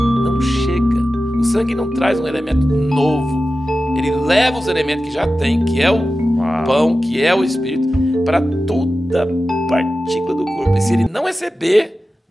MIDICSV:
0, 0, Header, 1, 4, 480
1, 0, Start_track
1, 0, Tempo, 388350
1, 3096, Time_signature, 7, 2, 24, 8
1, 13680, End_track
2, 0, Start_track
2, 0, Title_t, "Glockenspiel"
2, 0, Program_c, 0, 9
2, 0, Note_on_c, 0, 86, 63
2, 1335, Note_off_c, 0, 86, 0
2, 3603, Note_on_c, 0, 81, 61
2, 4535, Note_off_c, 0, 81, 0
2, 4550, Note_on_c, 0, 81, 60
2, 5914, Note_off_c, 0, 81, 0
2, 11731, Note_on_c, 0, 81, 70
2, 12944, Note_on_c, 0, 79, 62
2, 13103, Note_off_c, 0, 81, 0
2, 13388, Note_off_c, 0, 79, 0
2, 13680, End_track
3, 0, Start_track
3, 0, Title_t, "Marimba"
3, 0, Program_c, 1, 12
3, 0, Note_on_c, 1, 58, 61
3, 151, Note_off_c, 1, 58, 0
3, 202, Note_on_c, 1, 67, 71
3, 387, Note_off_c, 1, 67, 0
3, 442, Note_on_c, 1, 60, 62
3, 627, Note_off_c, 1, 60, 0
3, 691, Note_on_c, 1, 67, 68
3, 872, Note_off_c, 1, 67, 0
3, 934, Note_on_c, 1, 58, 65
3, 1293, Note_off_c, 1, 58, 0
3, 1409, Note_on_c, 1, 67, 62
3, 1591, Note_off_c, 1, 67, 0
3, 1658, Note_on_c, 1, 58, 67
3, 2016, Note_off_c, 1, 58, 0
3, 2141, Note_on_c, 1, 67, 63
3, 2319, Note_off_c, 1, 67, 0
3, 2375, Note_on_c, 1, 60, 62
3, 2555, Note_off_c, 1, 60, 0
3, 2611, Note_on_c, 1, 70, 67
3, 2793, Note_off_c, 1, 70, 0
3, 2849, Note_on_c, 1, 63, 67
3, 3031, Note_off_c, 1, 63, 0
3, 3093, Note_on_c, 1, 60, 68
3, 3274, Note_off_c, 1, 60, 0
3, 3336, Note_on_c, 1, 69, 60
3, 3516, Note_off_c, 1, 69, 0
3, 3579, Note_on_c, 1, 60, 66
3, 3758, Note_off_c, 1, 60, 0
3, 3818, Note_on_c, 1, 67, 57
3, 3997, Note_off_c, 1, 67, 0
3, 4059, Note_on_c, 1, 60, 62
3, 4418, Note_off_c, 1, 60, 0
3, 4540, Note_on_c, 1, 69, 63
3, 4719, Note_off_c, 1, 69, 0
3, 4782, Note_on_c, 1, 60, 59
3, 4960, Note_off_c, 1, 60, 0
3, 5018, Note_on_c, 1, 69, 66
3, 5198, Note_off_c, 1, 69, 0
3, 5253, Note_on_c, 1, 60, 63
3, 5614, Note_off_c, 1, 60, 0
3, 5743, Note_on_c, 1, 69, 65
3, 5921, Note_off_c, 1, 69, 0
3, 5984, Note_on_c, 1, 62, 64
3, 6341, Note_off_c, 1, 62, 0
3, 6471, Note_on_c, 1, 70, 72
3, 6646, Note_off_c, 1, 70, 0
3, 6707, Note_on_c, 1, 58, 65
3, 6884, Note_off_c, 1, 58, 0
3, 6937, Note_on_c, 1, 67, 69
3, 7118, Note_off_c, 1, 67, 0
3, 7174, Note_on_c, 1, 60, 64
3, 7356, Note_off_c, 1, 60, 0
3, 7415, Note_on_c, 1, 67, 66
3, 7596, Note_off_c, 1, 67, 0
3, 7657, Note_on_c, 1, 58, 63
3, 8017, Note_off_c, 1, 58, 0
3, 8139, Note_on_c, 1, 67, 65
3, 8319, Note_off_c, 1, 67, 0
3, 8363, Note_on_c, 1, 58, 68
3, 8728, Note_off_c, 1, 58, 0
3, 8843, Note_on_c, 1, 67, 64
3, 9029, Note_off_c, 1, 67, 0
3, 9081, Note_on_c, 1, 60, 67
3, 9267, Note_off_c, 1, 60, 0
3, 9323, Note_on_c, 1, 67, 69
3, 9509, Note_off_c, 1, 67, 0
3, 9570, Note_on_c, 1, 60, 67
3, 9753, Note_off_c, 1, 60, 0
3, 9814, Note_on_c, 1, 60, 79
3, 9996, Note_off_c, 1, 60, 0
3, 10058, Note_on_c, 1, 69, 64
3, 10238, Note_off_c, 1, 69, 0
3, 10288, Note_on_c, 1, 62, 76
3, 10472, Note_off_c, 1, 62, 0
3, 10532, Note_on_c, 1, 67, 67
3, 10714, Note_off_c, 1, 67, 0
3, 10777, Note_on_c, 1, 60, 68
3, 11136, Note_off_c, 1, 60, 0
3, 11248, Note_on_c, 1, 69, 69
3, 11432, Note_off_c, 1, 69, 0
3, 11484, Note_on_c, 1, 60, 61
3, 11669, Note_off_c, 1, 60, 0
3, 11735, Note_on_c, 1, 67, 69
3, 11916, Note_off_c, 1, 67, 0
3, 11966, Note_on_c, 1, 60, 66
3, 12330, Note_off_c, 1, 60, 0
3, 12445, Note_on_c, 1, 69, 67
3, 12630, Note_off_c, 1, 69, 0
3, 12696, Note_on_c, 1, 62, 67
3, 13056, Note_off_c, 1, 62, 0
3, 13171, Note_on_c, 1, 70, 78
3, 13353, Note_off_c, 1, 70, 0
3, 13413, Note_on_c, 1, 58, 66
3, 13595, Note_off_c, 1, 58, 0
3, 13680, End_track
4, 0, Start_track
4, 0, Title_t, "Upright bass"
4, 0, Program_c, 2, 32
4, 0, Note_on_c, 2, 36, 71
4, 3050, Note_off_c, 2, 36, 0
4, 3101, Note_on_c, 2, 38, 63
4, 6413, Note_off_c, 2, 38, 0
4, 6462, Note_on_c, 2, 40, 67
4, 9772, Note_off_c, 2, 40, 0
4, 9804, Note_on_c, 2, 41, 72
4, 13122, Note_off_c, 2, 41, 0
4, 13175, Note_on_c, 2, 43, 76
4, 13680, Note_off_c, 2, 43, 0
4, 13680, End_track
0, 0, End_of_file